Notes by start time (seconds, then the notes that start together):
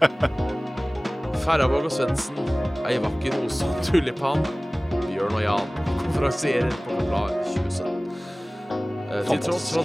Already playing: C3 G#3 A#3 C4 D#4 F#4
0.10 closed hi-hat
0.20 G#1, kick, closed hi-hat
0.38 A#3 C4 D#4 F#4 G#4 A#4 C5 F#5, kick, closed hi-hat
0.49 closed hi-hat
0.67 closed hi-hat
0.77 C2 A#4, snare, closed hi-hat
0.95 G#4, closed hi-hat
1.05 A#4, snare, clap, closed hi-hat
1.23 A#1 C5, closed hi-hat
1.34 D#2 D#5, kick, open hi-hat
1.52 D2 F#5, closed hi-hat
1.62 C#2 C#3 G#3 C4 D#4 F4 C5 C#5 D#5, kick, closed hi-hat
1.80 closed hi-hat
1.90 C#3 G#3 C4 D#4 F4 C5 C#5 D#5, closed hi-hat, tambourine
2.08 C#3, kick, closed hi-hat
2.19 snare, clap, closed hi-hat, tambourine
2.36 G#3 C4 D#4 F4, closed hi-hat
2.46 C#2 F4 C5 C#5 D#5, kick, closed hi-hat, tambourine
2.65 kick, closed hi-hat
2.75 F4 C5 C#5 D#5, closed hi-hat, tambourine
2.93 G#3 C4 D#4 F4, closed hi-hat
3.04 D#2, kick, snare, closed hi-hat, tambourine
3.21 F4 C5 C#5 D#5, closed hi-hat
3.32 G#3 C4 D#4 F4, snare, clap, closed hi-hat, tambourine
3.50 C#2, closed hi-hat
3.60 D#2 F#3 A#3 C#4 F4 F#4 C#5 D#5, kick, open hi-hat, tambourine
3.78 E2, closed hi-hat
3.88 D#2, kick, closed hi-hat
4.07 closed hi-hat
4.17 D#3, closed hi-hat, tambourine
4.34 D#3 F#3 A#3 C#4 F4 F#4 C#5 D#5, kick, closed hi-hat
4.45 snare, clap, closed hi-hat, tambourine
4.63 closed hi-hat
4.73 D#2, kick, closed hi-hat, tambourine
4.91 F#3 A#3 C#4 F4 F#4 C#5 D#5, kick, closed hi-hat
5.02 closed hi-hat, tambourine
5.20 closed hi-hat
5.30 F#2, snare, closed hi-hat, tambourine
5.48 F#3 A#3 C#4 F4, closed hi-hat
5.58 snare, clap, closed hi-hat, tambourine
5.76 D#2, closed hi-hat
5.86 F2 F#3 A#3 C#4 F4, kick, open hi-hat, tambourine
6.04 E2, closed hi-hat
6.14 D#2 F4 F#4 C#5 D#5, kick, closed hi-hat
6.33 closed hi-hat
6.43 D#3 F#3 A#3 C#4 F4 F#4 C#5 D#5, closed hi-hat, tambourine
6.61 D#3, kick, closed hi-hat
6.71 snare, clap, closed hi-hat, tambourine
6.89 F#3 A#3 C#4 F4, closed hi-hat
6.99 D#2 F4 F#4 C#5 D#5, kick, open hi-hat, tambourine
7.17 kick, closed hi-hat
7.28 F4 F#4 C#5 D#5, closed hi-hat, tambourine
7.46 F#3 A#3 C#4 F4, closed hi-hat
7.56 F#2, kick, snare, closed hi-hat, tambourine
7.74 F4 F#4 C#5 D#5, closed hi-hat
7.85 F#3 A#3 C#4 F4
8.41 C3 G#3 A#3 D#4 F#4
8.70 G#2 A#3 C4 D#4 F#4
9.26 G#2 A#3 C4 D#4 F#4
9.72 G#2 A#3 C4 D#4 F#4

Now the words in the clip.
Færravåg og Svendsen, ei vakker rose og en tulipan. Bjørn og Jan konferansierer på Kapla 2017. Eh, til, tross for